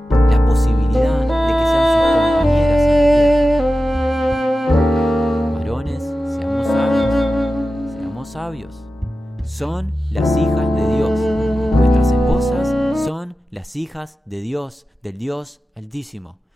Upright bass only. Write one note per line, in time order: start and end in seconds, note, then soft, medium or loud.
0.10 2.37 A#1 medium
2.41 3.90 F1 medium
3.94 4.30 D2 soft
4.31 4.68 A#2 medium
4.70 5.82 D#2 medium
5.86 6.99 E2 medium
7.03 8.97 A#1 medium
9.02 9.37 A2 soft
9.39 11.31 D2 medium
11.35 11.70 C2 soft
11.72 13.08 B1 medium